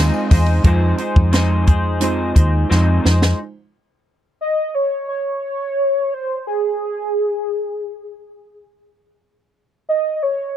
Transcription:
Already playing: synth keys G#3 C4 D#4 F4 C5 F5 G#5 A#5, analog synth pad G#3 D#4 F4, clean electric guitar C4 D#4 G#4 C5
0.14 synth keys D#5, tambourine
0.30 fingered electric bass E2, clean electric guitar D#4 G#4 C5, kick, open hi-hat, ride, tambourine
0.46 ride
0.63 fingered electric bass F2, clean electric guitar F3 C4 D#4 G#4 C5, synth keys G#3 D#4 F4 C5, kick, closed hi-hat
0.98 clean electric guitar D#4 G#4 C5, closed hi-hat
1.16 fingered electric bass F2, kick
1.32 clean electric guitar F3 C4 D#4 G#4 C5, snare, closed hi-hat
1.67 clean electric guitar D#4 G#4 C5, kick, closed hi-hat
2.00 synth keys G#3 D#4 F4 C5, clean electric guitar C4 D#4 G#4 C5, closed hi-hat
2.35 fingered electric bass D#2, clean electric guitar D#4 G#4 C5, kick, closed hi-hat
2.69 fingered electric bass F2, clean electric guitar F3 C4 D#4 G#4 C5, snare
3.03 fingered electric bass F2, clean electric guitar D#4 G#4 C5, snare
3.22 snare
4.41 soft synth lead D#5
4.75 soft synth lead C#5
5.08 soft synth lead C#5
6.14 soft synth lead C5
6.47 soft synth lead G#4
9.89 soft synth lead D#5
10.23 soft synth lead C#5

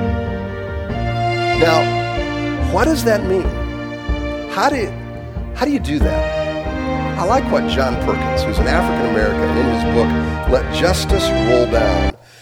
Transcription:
Already playing: double bass section G1, cello section G2, french horn section A#3, woodwind section D4 G4 A#4 D5, violin section A#4, flute section A#4
0.06 viola section A#4 D5, taiko low
0.26 double bass section G1, cello section G2, viola section G4 A#4, taiko
0.48 viola section A#4 D5
0.69 viola section G4 A#4, taiko low
0.89 double bass section A#1, cello section A#2, woodwind section A#3 D4 F4 D5, viola section D4 D5, french horn section F4, violin section F5, flute section F5, taiko
1.11 viola section F4 F5
1.32 viola section D4 D5
1.53 double bass section A#1, cello section A#2, viola section F4 F5, taiko
1.74 viola section D4 D5
1.95 viola section F4 F5
2.16 double bass section A#1, cello section A#2, viola section D4 D5, french horn section D4, violin section D5, flute section D5, taiko
2.38 viola section F4 F5
2.57 french horn section C4, viola section D4 D5, violin section C5, flute section C5, taiko low
2.78 double bass section A#1, cello section A#2, french horn section A#3, viola section F4 F5, violin section A#4, flute section A#4, taiko
3.02 viola section D4 D5
3.23 viola section F4 F5, taiko low
3.43 double bass section A#1, cello section A#2, french horn section D4, viola section D4 D5, violin section D5, flute section D5, taiko
3.65 viola section F4 F5
3.86 viola section D4 D5
4.08 double bass section A#1, cello section A#2, viola section A4, taiko
4.71 double bass section A#1, cello section A#2, viola section G4, taiko
5.15 taiko low
5.36 double bass section A#1, cello section A#2, viola section F4, taiko
5.80 taiko low
5.99 double bass section D#2, cello section D#3, french horn section D#4, woodwind section D#4 G4 A#4 G5, viola section A#4 D#5, violin section D#5, flute section D#5, taiko
6.22 viola section G4 G5
6.44 viola section A#4 D#5
6.65 double bass section D#2, cello section D#3, french horn section C4, viola section G4 G5, violin section C5, flute section C5, taiko
6.86 viola section A#4 D#5
7.09 viola section G4 G5
7.28 double bass section D#2, cello section D#3, french horn section A#3, violin section A#4, flute section A#4, viola section A#4 D#5, taiko
7.51 viola section G4 G5
7.72 viola section A#4 D#5, taiko low
7.92 double bass section D#2, cello section D#3, french horn section C4, viola section G4 G5, violin section C5, flute section C5, taiko
8.14 viola section A#4 D#5
8.35 viola section G4 G5, taiko low
8.55 double bass section D#2, cello section D#3, french horn section A#3, violin section A#4, viola section A#4 D#5, flute section A#4, taiko
8.78 viola section G4 G5
8.99 viola section A#4 D#5
9.19 double bass section D#2, cello section D#3, french horn section A#3, viola section G4 G5, flute section A#4, violin section A#4, taiko
9.41 viola section A#4 D#5
9.62 viola section G4 G5
9.83 double bass section D#2, cello section D#3, viola section A#4 D#5, taiko
10.04 viola section G4 G5
10.25 viola section A#4 D#5, taiko low
10.46 double bass section D#2, cello section D#3, viola section G4 G5, taiko
10.67 viola section A#4 D#5
10.88 viola section G4 G5, taiko low
11.09 double bass section C2, cello section C3, viola section E4 E5, french horn section E4, woodwind section E4 G4 C5 G5, flute section E5, violin section E5, taiko
11.31 viola section G4 G5
11.53 viola section E4 E5
11.72 double bass section C2, cello section C3, french horn section D4, viola section G4 G5, flute section D5, violin section D5, taiko
11.94 viola section E4 E5

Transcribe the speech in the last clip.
Now, what does that mean? How do, you, how do you do that? I like what John Perkins, who's an African American, and in his book, Let Justice Roll Down,